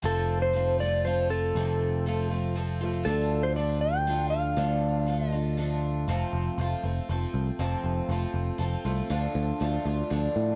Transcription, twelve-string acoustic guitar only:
X:1
M:3/4
L:1/8
Q:1/4=119
K:F
V:1 name="Twelve-string acoustic guitar"
[F,,C,F,A,CF]2 [F,A,CF] [F,A,CF] [F,A,CF] [F,A,CF] | [F,,C,F,A,CF]2 [F,A,CF] [F,A,CF] [F,A,CF] [F,A,CF] | [D,F,A,DF]2 [F,A,DF]2 [F,A,DF]2 | [D,F,A,DF]2 [F,A,DF] [A,DF] [F,A,DF]2 |
[F,,C,F,A,CF]2 [F,A,CF] [F,A,CF] [F,A,CF]2 | [F,,C,F,A,CF]2 [F,A,CF]2 [F,A,CF] [F,A,CF] | [D,F,A,DF]2 [F,A,DF] [A,DF] [F,A,DF]2 |]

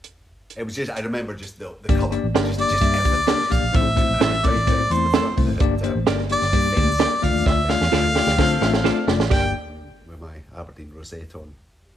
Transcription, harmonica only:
X:1
M:4/4
L:1/8
Q:1/4=130
K:Gdor
V:1 name="Harmonica"
z8 | z3 d4 f | e3 d2 c2 z | z3 d4 f |
e f6 z | g z6 z |]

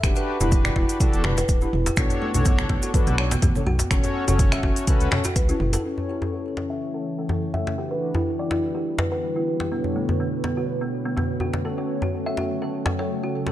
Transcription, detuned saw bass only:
X:1
M:4/4
L:1/16
Q:"Swing 16ths" 1/4=124
K:Edor
V:1 name="Detuned saw bass" clef=bass
E,,, z2 E,,,2 z E,,, z2 E,,,2 z D,,, z E,,, z | B,,, z2 B,,,2 z B,,, z2 B,,,2 z A,,, z B,,, z | F,,, z2 F,,,2 z F,,, z2 C,, z2 C,, z F,,, z | z16 |
z16 | z16 | z16 |]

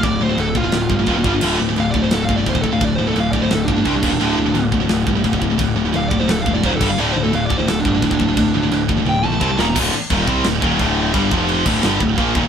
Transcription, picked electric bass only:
X:1
M:4/4
L:1/8
Q:1/4=173
K:Dm
V:1 name="Picked electric bass" clef=bass
D,,, D,,, D,,,2 D,,, G,,, _E,,, G,,, | D,,, D,,, D,,,2 D,,, G,,, D,,, D,,, | D,,, D,,, D,,,2 D,,, G,,, C,, _E,,, | D,,, D,,, D,,,2 D,,, G,,, D,,, D,,, |
D,,, D,,, D,,,2 D,,, E,,, _E,,, G,,, | D,,, D,,, D,,,2 D,,, G,,, D,,, D,,, | D,,, D,,, D,,,2 D,,, B,,, C,, _E,,, | D,,, z _E,,, C,, D,,, E,,, D,,,2 |
G,,, F,,,2 D,,, G,,, D,,, B,,, _E,,, |]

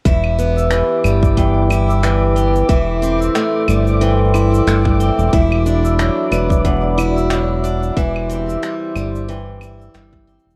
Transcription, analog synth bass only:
X:1
M:4/4
L:1/16
Q:"Swing 16ths" 1/4=91
K:Em
V:1 name="Analog synth bass" clef=bass
E,,,4- E,,, z G,,,8- G,,,2 | E,,,4 z2 G,,,6 G,,,3 E,,, | E,,,4- E,,, z E,,,8- E,,,2 | E,,,4 z2 G,,,6 G,,,3 E,,, |]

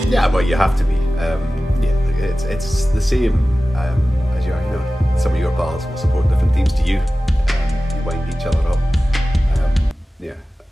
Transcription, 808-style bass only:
X:1
M:4/4
L:1/8
Q:1/4=145
K:Em
V:1 name="808-style bass" clef=bass
E,,,3 E,,,4- E,,, | E,,,4- E,,, E,,, E,,, E,,, | B,,,3 B,,,4- B,,, | B,,,3 z2 B,,, B,,, B,,, |
E,,,3 E,,,4- E,,,- | E,,, E,,,2 E,,,2 E,,, E,,, E,,, |]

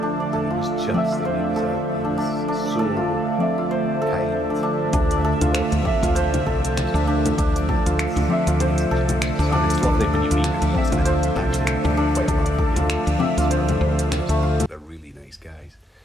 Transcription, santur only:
X:1
M:4/4
L:1/16
Q:"Swing 16ths" 1/4=98
K:Dm
V:1 name="Santur"
D d A F3 d F c z A z2 D D z | D d A F3 d F c z A z2 D D z | D d A F3 d F c z A z2 D D z | D d A F3 d F c z A z2 D D z |
D d A F3 d F c z A z2 D D z | D d A F3 d F c z c z2 A, F z |]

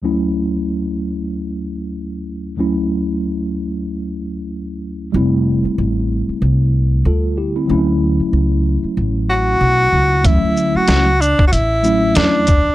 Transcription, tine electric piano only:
X:1
M:4/4
L:1/16
Q:"Swing 16ths" 1/4=94
K:D
V:1 name="Tine electric piano"
z16 | z16 | z12 [=FA]2 [EG] [=CE]- | [=CE] z12 z3 |
z16 |]
V:2 name="Tine electric piano"
[D,,F,A,CE]16 | [D,,F,A,CE]16 | [G,A,=CE]16 | [F,A,CE]16 |
[E,F,A,CE]6 z4 [F,A,CE]4 z2 |]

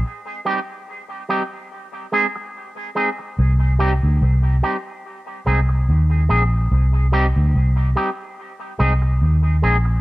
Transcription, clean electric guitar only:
X:1
M:4/4
L:1/8
Q:"Swing 16ths" 1/4=72
K:Cm
V:1 name="Clean electric guitar"
z [G,CEG] z [G,CEG] z [A,CEA] z [A,CEA] | z [G,CEG] z [G,CEG] z [A,CEA] z [A,CEA] | z [G,CEG] z [G,CEG] z [A,CEA] z [A,CEA] |]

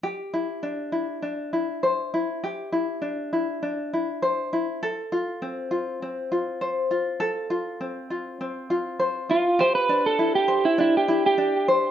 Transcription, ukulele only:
X:1
M:4/4
L:1/8
Q:1/4=100
K:C
V:1 name="Ukulele"
G E D E D E c E | G E D E D E c E | A F C F C F c F | A F C F C F c F |
G D E c D E D c |]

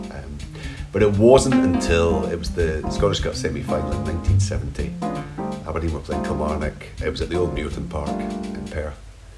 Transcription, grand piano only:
X:1
M:3/4
L:1/8
Q:"Swing" 1/4=164
K:Fmix
V:1 name="Grand piano"
z6 | z3 [G,A,CEF] z [G,A,CEF] | z3 [G,A,CEF] z2 | z2 [_A,B,CDF]3 z |
z3 [^G,=B,_D=DF] z [=G,A,CEG] | z3 [G,A,CEF]3 | z4 [^F,^A,CD^E] z | z2 [G,A,B,DF]3 z |]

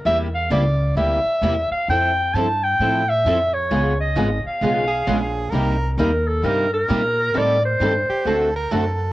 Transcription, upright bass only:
X:1
M:4/4
L:1/8
Q:"Swing" 1/4=132
K:Cdor
V:1 name="Upright bass" clef=bass
=E,,2 ^C,,2 D,, z E,, z | F,,2 G,,2 A,,2 F,,2 | ^C,,2 ^G,,, z =B,,,2 _B,,,2 | C,,2 E,,2 G,,2 B,,2 |
A,,2 G,, z D,,2 ^F,,2 |]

